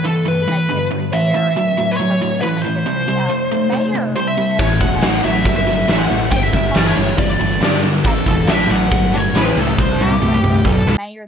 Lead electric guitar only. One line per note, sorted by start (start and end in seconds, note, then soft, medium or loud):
0.05 0.27 A4 medium
0.28 0.88 B4 medium
1.13 1.95 E5 medium
1.91 1.96 B4 medium
1.97 2.41 C#5 medium
2.41 2.62 B4 medium
2.62 3.89 C5 medium
4.16 4.27 C5 medium
4.28 4.57 E5 medium
4.59 4.79 C#5 medium
4.81 5.24 F#5 medium
5.24 5.54 E5 medium
5.56 5.87 E5 medium
5.88 5.99 E5 loud
5.99 6.30 F#5 medium
6.31 6.43 G5 medium
6.43 6.75 E5 loud
6.76 6.87 D5 medium
6.87 7.18 C#5 medium
7.19 7.80 D5 medium
8.07 8.27 A4 medium
8.28 8.48 A4 medium
8.50 8.71 E5 loud
8.71 9.16 F#5 loud
9.15 9.36 C#5 medium
9.37 9.58 B4 medium
9.59 9.80 A4 medium
9.80 10.00 C5 medium
10.02 10.67 G4 medium
10.67 10.97 A4 medium